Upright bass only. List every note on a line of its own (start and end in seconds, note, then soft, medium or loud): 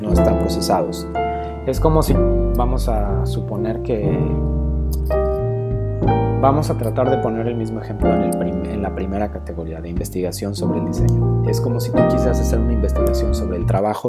0.12 1.72 D2 medium
1.76 2.06 F#1 medium
2.08 3.03 G1 medium
3.09 4.03 B1 medium
4.07 5.35 C2 medium
5.38 5.69 A#1 soft
5.71 6.02 G#1 medium
6.03 7.97 A1 medium
8.00 9.95 D2 medium
9.96 10.93 G1 medium
10.98 11.93 A#1 medium
11.96 13.24 C2 medium
13.28 13.59 D2 medium
13.61 13.78 A#1 medium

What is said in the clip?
no están procesados. Es como si, vamos a suponer que Vamos a tratar de poner el mismo ejemplo en, el en, la primera categoría de investigación sobre el diseño. Es como si tú quisieras hacer una investigación sobre el trabajo